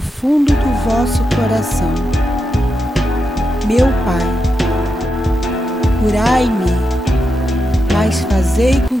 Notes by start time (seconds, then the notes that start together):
0.48 E1 E3 B3 D4 G#4, kick, closed hi-hat
0.90 B3 D4 G#4, closed hi-hat
1.15 kick, closed hi-hat
1.30 G#1 E3 B3 D4 G#4, snare, closed hi-hat
1.57 closed hi-hat
1.71 E1 B3 D4 G#4, closed hi-hat
1.96 closed hi-hat
2.12 E3 B3 D4 G#4, kick, closed hi-hat
2.38 closed hi-hat
2.53 B1 B3 D4 G#4, kick, closed hi-hat
2.79 closed hi-hat
2.95 G#1 E3 B3 D4 G#4, snare, closed hi-hat
3.36 E1 D4 G#4, closed hi-hat
3.40 B3
3.61 closed hi-hat
3.78 F1 F3 B3 E4 A4, kick, closed hi-hat
4.19 B3 E4 A4, closed hi-hat
4.44 kick, closed hi-hat
4.59 G1 F3 B3 E4 A4, snare, closed hi-hat
4.86 closed hi-hat
5.01 E1 B3 E4 A4, closed hi-hat
5.24 kick, closed hi-hat
5.42 F3 B3 E4 A4, closed hi-hat
5.68 closed hi-hat
5.83 F1 B3 E4 A4, kick, closed hi-hat
6.09 closed hi-hat
6.25 F3 B3 E4 A4, snare, closed hi-hat
6.65 B1 B3 E4 A4, closed hi-hat
6.91 closed hi-hat
7.05 C2 C3 G3 B3 E4, kick, closed hi-hat
7.47 G3 B3 E4, closed hi-hat
7.74 kick, closed hi-hat
7.88 E2 C3 G3 B3 E4, snare, closed hi-hat
8.16 closed hi-hat
8.30 C2 G3 B3 E4, closed hi-hat
8.55 closed hi-hat
8.70 C3 G3 B3 E4, kick, closed hi-hat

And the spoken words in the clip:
fundo do vosso coração, meu Pai, Curai-me, mas fazei com